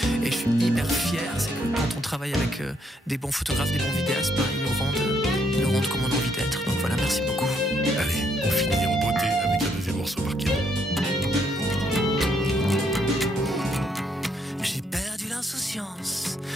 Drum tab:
RD |xxxxxx|------|------|------|
HH |------|------|xxxxxx|xxxxxx|
SD |---o--|o-o---|---o--|---o--|
BD |o--o--|o-o---|o-----|oo----|

RD |------|------|------|------|
HH |xxxxxx|xxxxxx|xxxxxx|xxxxxx|
SD |---o--|---o--|---o--|---o--|
BD |o-----|oo----|o-----|oo----|